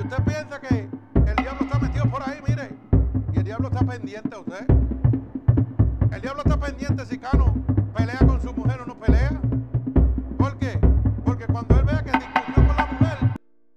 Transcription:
0.04 taiko high medium
0.17 taiko low-mid loud
0.17 taiko high soft
0.27 taiko low-mid medium
0.27 taiko high medium
0.40 taiko high soft
0.62 taiko high soft
0.71 taiko low-mid loud
0.71 taiko high medium
0.84 taiko high soft
0.93 taiko high medium
1.16 taiko medium
1.16 taiko mid loud
1.16 taiko high medium
1.38 taiko rim medium
1.38 taiko high medium
1.52 taiko high soft
1.61 taiko high medium
1.73 taiko mid medium
1.73 taiko high soft
1.82 taiko medium
1.82 taiko high medium
1.96 taiko mid loud
1.96 taiko high soft
2.04 taiko mid medium
2.04 taiko high medium
2.18 taiko high soft
2.27 taiko high soft
2.40 taiko high soft
2.48 taiko mid loud
2.48 taiko high medium
2.62 taiko high soft
2.71 taiko high soft
2.84 taiko high soft
2.93 taiko medium
2.93 taiko low-mid medium
2.93 taiko high medium
3.15 taiko low-mid medium
3.15 taiko high soft
3.28 taiko low-mid medium
3.28 taiko high soft
3.37 taiko low-mid medium
3.37 taiko high medium
3.50 taiko high soft
3.59 taiko low-mid medium
3.59 taiko high medium
3.72 taiko low-mid medium
3.72 taiko high soft
3.81 taiko low-mid medium
3.81 taiko high medium
3.95 taiko high soft
4.04 taiko high medium
4.16 taiko high soft
4.25 taiko high medium
4.47 taiko high medium
4.60 taiko high soft
4.69 taiko loud
4.69 taiko low-mid loud
4.69 taiko mid loud
4.69 taiko high medium
4.82 taiko high medium
4.91 taiko high medium
5.04 taiko low-mid loud
5.04 taiko mid loud
5.04 taiko high soft
5.13 taiko high medium
5.26 taiko high soft
5.35 taiko high medium
5.48 taiko low-mid loud
5.48 taiko mid loud
5.48 taiko high soft
5.57 taiko low-mid loud
5.57 taiko mid medium
5.57 taiko high medium
5.71 taiko high soft
5.79 taiko medium
5.79 taiko low-mid loud
5.79 taiko mid medium
5.79 taiko high medium
5.92 taiko high soft
6.01 taiko low-mid loud
6.01 taiko mid loud
6.01 taiko high medium
6.16 taiko high soft
6.25 taiko high soft
6.38 taiko high soft
6.45 taiko medium
6.45 taiko low-mid medium
6.45 taiko high medium
6.68 taiko high medium
6.82 taiko high medium
6.89 taiko low-mid loud
6.89 taiko high medium
7.12 taiko high medium
7.33 taiko loud
7.33 taiko high medium
7.47 taiko low-mid medium
7.55 taiko high medium
7.69 taiko low-mid medium
7.69 taiko high medium
7.77 taiko low-mid medium
7.77 taiko high medium
7.99 taiko low-mid medium
7.99 taiko high medium
8.13 taiko high medium
8.21 taiko loud
8.21 taiko mid medium
8.21 taiko high medium
8.44 taiko high medium
8.57 taiko high medium
8.65 taiko mid loud
8.65 taiko high medium
8.87 taiko high medium
9.08 taiko loud
9.08 taiko high medium
9.22 taiko mid loud
9.31 taiko high medium
9.44 taiko mid medium
9.44 taiko high medium
9.52 taiko mid loud
9.52 taiko high medium
9.74 taiko mid loud
9.74 taiko high medium
9.87 taiko high medium
9.96 taiko loud
9.96 taiko low-mid medium
9.96 taiko high medium
10.18 taiko high medium
10.31 taiko high soft
10.40 taiko low-mid loud
10.40 taiko high medium
10.62 taiko low-mid medium
10.62 taiko high soft
10.75 taiko low-mid medium
10.83 taiko loud
10.83 taiko low-mid medium
10.83 taiko high medium
10.97 taiko low-mid medium
11.05 taiko low-mid medium
11.05 taiko high soft
11.18 taiko high soft
11.27 taiko low-mid loud
11.27 taiko high medium
11.49 taiko low-mid medium
11.49 taiko high soft
11.62 taiko high soft
11.70 taiko loud
11.70 taiko low-mid medium
11.70 taiko mid medium
11.70 taiko high medium
11.83 taiko low-mid medium
11.83 taiko mid medium
11.92 taiko low-mid medium
11.92 taiko mid medium
11.92 taiko high soft
12.06 taiko high soft
12.14 taiko rim medium
12.14 taiko high medium
12.35 taiko rim medium
12.35 taiko high soft
12.48 taiko high soft
12.57 taiko loud
12.57 taiko low-mid medium
12.57 taiko mid medium
12.57 taiko high medium
12.79 taiko rim medium
12.79 taiko high soft
12.91 taiko high soft
13.01 taiko low-mid medium
13.01 taiko mid medium
13.01 taiko high medium
13.22 taiko low-mid loud
13.22 taiko mid loud
13.22 taiko high soft

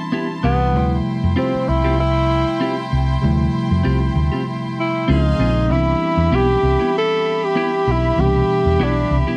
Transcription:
0.00 0.40 E3 medium
0.00 0.40 G3 medium
0.00 0.40 B3 medium
0.00 0.39 C4 medium
0.00 0.41 D4 medium
0.00 0.71 E4 medium
0.00 0.71 A5 medium
0.00 0.72 C6 medium
0.12 0.27 B3 medium
0.12 0.27 E4 medium
0.12 0.28 G4 medium
0.43 0.76 C2 medium
0.43 0.71 C3 soft
0.43 0.75 E3 soft
0.43 0.74 G3 soft
0.43 0.55 B3 soft
0.43 1.02 B3 loud
0.43 0.76 B3 soft
0.43 0.55 E4 medium
0.43 0.76 E4 soft
0.43 0.56 G4 medium
0.72 0.99 D2 medium
0.72 3.17 C3 medium
0.72 3.18 F3 medium
0.72 3.19 G3 medium
0.72 3.19 A3 medium
0.72 5.04 E4 medium
0.72 5.04 G5 medium
0.72 5.04 C6 medium
0.77 3.20 E4 medium
1.24 1.34 F2 medium
1.36 1.51 C4 medium
1.36 1.70 C4 medium
1.36 1.51 F4 medium
1.36 1.51 G4 medium
1.54 muted fingered electric bass stroke soft
1.68 2.43 C2 medium
1.68 1.99 E4 medium
1.84 1.95 C4 soft
1.84 1.94 F4 soft
1.84 1.94 G4 medium
2.00 2.88 E4 medium
2.60 2.75 C4 medium
2.60 2.75 F4 medium
2.60 2.76 G4 medium
2.93 3.16 C2 medium
3.21 3.47 D2 medium
3.21 5.04 C3 medium
3.21 5.05 F3 medium
3.21 5.05 G3 medium
3.21 5.06 A3 medium
3.25 5.06 E4 medium
3.71 3.82 F2 medium
3.84 4.08 C2 medium
3.84 3.98 C4 medium
3.84 3.99 F4 medium
3.84 3.99 G4 medium
4.16 4.28 D2 medium
4.32 4.42 C4 soft
4.32 4.42 F4 soft
4.32 4.41 G4 soft
4.80 5.12 E4 medium
5.08 5.32 C#2 medium
5.08 5.70 C#3 medium
5.08 5.70 F3 medium
5.08 5.70 G#3 medium
5.08 5.22 C4 medium
5.08 5.66 C4 medium
5.08 5.16 D4 soft
5.08 5.73 D#4 medium
5.08 5.23 F4 medium
5.08 5.70 G#4 medium
5.08 5.23 G#4 medium
5.08 5.70 F5 medium
5.08 5.69 C6 medium
5.16 5.74 D#4 medium
5.39 5.70 A#1 medium
5.39 5.50 C4 soft
5.39 5.51 F4 soft
5.39 5.51 G#4 medium
5.68 5.93 C2 medium
5.68 5.76 D#3 soft
5.68 8.13 G3 soft
5.68 8.14 B3 medium
5.68 8.12 C4 medium
5.68 9.36 G4 medium
5.68 9.36 E5 medium
5.68 9.36 B5 medium
5.72 8.16 E3 medium
5.72 8.14 D4 medium
5.72 6.37 E4 medium
6.17 6.28 E2 medium
6.32 6.55 B1 medium
6.32 6.46 B3 medium
6.32 6.47 E4 medium
6.32 6.47 G4 medium
6.32 6.96 G4 loud
6.63 6.76 C2 medium
6.79 6.90 B3 soft
6.79 6.89 E4 soft
6.79 6.89 G4 soft
6.98 7.46 A4 loud
7.45 7.93 G4 medium
7.55 7.70 B3 medium
7.55 7.70 E4 medium
7.55 7.71 G4 medium
7.87 8.10 B1 medium
7.92 8.22 E4 medium
8.16 8.41 C2 medium
8.16 9.36 B2 medium
8.16 9.36 E3 medium
8.16 9.36 G3 medium
8.16 9.36 B3 medium
8.21 9.36 D4 medium
8.21 8.85 G4 medium
8.66 8.76 E2 medium
8.80 9.03 B1 medium
8.80 8.94 B3 medium
8.80 8.94 E4 medium
8.80 8.95 G4 medium
8.84 9.17 D4 medium
9.11 9.23 C2 medium
9.27 9.36 B3 soft
9.27 9.36 E4 soft
9.27 9.36 G4 soft

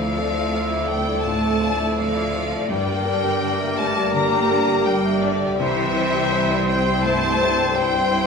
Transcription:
0.00 1.22 D2 soft
0.00 2.67 D2 medium
0.00 2.73 D3 medium
0.00 0.89 F3 medium
0.00 2.53 F3 medium
0.00 1.43 A3 soft
0.00 2.67 A3 medium
0.00 0.94 C4 soft
0.00 2.70 C4 medium
0.00 0.16 E4 soft
0.00 0.28 E4 soft
0.00 2.73 F4 soft
0.00 0.33 A4 soft
0.00 2.41 A4 medium
0.00 2.53 A4 medium
0.00 1.12 C5 soft
0.00 5.55 D5 medium
0.00 0.88 F5 medium
0.00 2.39 E6 medium
0.00 2.74 E6 soft
0.16 0.34 F4 soft
0.16 0.46 A4 soft
0.16 1.06 D5 soft
0.34 0.65 E4 soft
0.34 0.53 A4 soft
0.34 1.79 A4 soft
0.52 0.71 F4 medium
0.52 0.83 D5 soft
0.52 2.73 F5 soft
0.70 0.89 E4 medium
0.70 0.90 E5 soft
0.70 2.15 D6 soft
0.86 1.26 G3 medium
0.86 1.07 D4 medium
0.86 1.19 D5 soft
0.86 1.24 G5 medium
1.06 1.25 E4 soft
1.06 1.37 E4 soft
1.06 1.61 D5 soft
1.22 1.55 A2 soft
1.22 1.97 A3 medium
1.22 5.16 D4 soft
1.22 1.42 F4 medium
1.22 1.97 A5 medium
1.42 2.74 A3 soft
1.42 1.73 E4 soft
1.42 1.62 A4 medium
1.60 1.79 F4 medium
1.60 1.91 A4 soft
1.60 2.52 D5 soft
1.79 1.98 E4 medium
1.79 2.10 E4 soft
1.79 2.74 A4 medium
1.97 2.71 F3 medium
1.97 2.16 D4 medium
1.97 2.27 D5 soft
1.97 2.71 F5 medium
2.14 2.34 E4 medium
2.14 2.34 E5 soft
2.14 3.58 D6 medium
2.33 2.52 F4 medium
2.33 2.64 D5 medium
2.52 2.70 E4 soft
2.52 2.70 A4 medium
2.52 3.05 D5 medium
2.69 5.55 G1 medium
2.69 4.09 G2 medium
2.69 5.62 G2 medium
2.69 3.78 G3 medium
2.69 8.26 G3 medium
2.69 2.87 G3 medium
2.69 5.55 G3 medium
2.69 5.55 D4 medium
2.69 5.54 G4 medium
2.69 5.55 A#4 medium
2.69 3.76 G5 medium
2.69 5.54 D6 medium
2.87 5.62 G3 medium
2.87 3.07 A#3 medium
2.87 3.17 G4 soft
3.05 3.25 D4 medium
3.05 3.35 A#4 medium
3.05 3.94 D5 medium
3.23 5.61 G4 medium
3.23 3.53 G4 soft
3.23 3.43 G4 medium
3.41 3.61 D4 medium
3.41 3.71 D5 medium
3.41 3.76 G5 medium
3.59 3.78 A#3 medium
3.59 3.78 E5 soft
3.59 5.03 D6 medium
3.77 3.96 G3 medium
3.77 4.14 A3 medium
3.77 4.07 D5 medium
3.77 4.85 G5 medium
3.77 4.14 A5 medium
3.95 4.14 A#3 medium
3.95 4.25 G4 medium
3.95 4.49 D5 medium
4.13 5.61 D3 medium
4.13 4.44 D3 soft
4.13 4.86 A#3 medium
4.13 4.31 D4 medium
4.13 4.85 A#5 loud
4.32 5.62 A#3 medium
4.32 4.61 G4 medium
4.32 4.51 G4 medium
4.50 4.69 D4 medium
4.50 4.79 A#4 medium
4.50 5.39 D5 medium
4.68 4.87 A#3 medium
4.68 4.97 G4 soft
4.68 5.62 A#4 medium
4.85 5.22 G3 medium
4.85 5.06 G3 medium
4.85 5.16 D5 medium
4.85 5.22 G5 medium
5.04 5.23 A#3 medium
5.04 5.23 E5 medium
5.04 5.62 D6 medium
5.21 5.58 D3 medium
5.21 5.41 D4 medium
5.21 5.59 D5 medium
5.21 5.52 D5 medium
5.21 6.31 G5 medium
5.40 5.59 G4 medium
5.40 5.59 G4 soft
5.40 5.62 D5 medium
5.57 8.26 C2 medium
5.57 7.02 C2 medium
5.57 8.26 C3 medium
5.57 6.66 E3 medium
5.57 5.75 G3 medium
5.57 8.26 C4 medium
5.57 8.26 E4 medium
5.57 8.26 C5 medium
5.57 6.67 E5 loud
5.57 8.26 C6 medium
5.61 8.26 C5 medium
5.76 7.23 C4 medium
5.76 5.95 C4 medium
5.76 6.07 G4 medium
5.95 6.14 E4 medium
5.95 6.87 C5 medium
5.95 6.26 C5 medium
6.14 6.43 G4 medium
6.14 6.32 G4 medium
6.14 7.59 G4 medium
6.32 6.51 E4 medium
6.32 6.62 C5 medium
6.32 6.68 G5 medium
6.50 6.69 C4 medium
6.50 6.69 D5 soft
6.50 7.94 C6 medium
6.69 7.05 G3 medium
6.69 6.88 G3 medium
6.69 6.99 C5 medium
6.69 7.05 G5 medium
6.69 7.76 G5 medium
6.86 7.06 C4 medium
6.86 7.16 G4 medium
6.86 7.41 C5 medium
7.04 7.35 G2 soft
7.04 8.26 G3 medium
7.04 7.76 A3 medium
7.04 7.23 E4 medium
7.04 7.76 A5 loud
7.24 8.26 C4 medium
7.24 7.53 G4 soft
7.24 7.42 G4 medium
7.42 7.60 E4 medium
7.42 8.26 C5 medium
7.42 7.70 C5 medium
7.59 7.77 C4 medium
7.59 7.87 G4 medium
7.59 8.26 G4 medium
7.75 7.94 G3 medium
7.75 8.26 G3 medium
7.75 8.05 C5 medium
7.75 8.26 G5 loud
7.75 8.12 G5 medium
7.95 8.13 C4 medium
7.95 8.13 D5 soft
7.95 8.26 C6 medium
8.12 8.26 E4 medium
8.12 8.26 C5 medium
8.12 8.26 G5 medium

